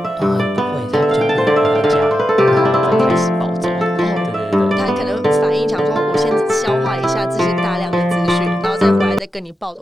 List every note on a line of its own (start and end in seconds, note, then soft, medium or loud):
0.00 0.29 D4 medium
0.00 0.81 A4 medium
0.00 0.39 D5 medium
0.05 1.02 E5 medium
0.22 0.99 G2 medium
0.39 1.46 D5 medium
0.58 1.44 B3 medium
0.93 1.46 D3 medium
1.02 1.56 E5 medium
1.11 1.62 F5 medium
1.21 1.75 G5 medium
1.29 2.16 A5 medium
1.38 2.10 C5 medium
1.47 1.83 D3 medium
1.47 2.01 D5 medium
1.56 1.90 E5 medium
1.65 1.83 F5 medium
1.75 2.68 G5 medium
1.84 2.07 D3 medium
1.84 2.63 F5 medium
1.92 2.54 E5 medium
2.02 3.13 D5 medium
2.11 2.89 C5 medium
2.19 2.44 B4 medium
2.29 3.61 A4 medium
2.38 3.15 C3 medium
2.38 3.80 G4 medium
2.48 2.80 F4 medium
2.57 2.73 E4 medium
2.65 4.33 D4 medium
2.74 2.99 C4 medium
2.74 3.16 E4 medium
2.83 3.06 B3 medium
2.92 4.91 A3 medium
3.00 4.80 C4 medium
3.10 3.62 F3 medium
3.64 3.97 F3 medium
3.81 5.13 A4 medium
3.99 4.22 F3 medium
4.16 4.70 D5 medium
4.34 5.37 E5 medium
4.53 5.30 G2 medium
4.71 5.82 D5 medium
4.88 6.73 B3 medium
5.24 5.77 D3 medium
5.78 6.13 D3 medium
5.96 7.09 F4 medium
6.14 6.37 D3 medium
6.31 6.85 G4 medium
6.50 7.81 A4 medium
6.67 7.45 C3 medium
6.86 8.27 G4 medium
7.03 7.45 E4 medium
7.39 7.92 F3 medium
7.58 8.11 D5 medium
7.93 8.27 F3 medium
8.11 8.28 D5 medium
8.28 8.52 F3 medium
8.28 8.46 D5 medium
8.46 9.00 D5 medium
8.64 9.19 A4 medium
8.81 9.19 G2 medium
9.00 9.19 D5 medium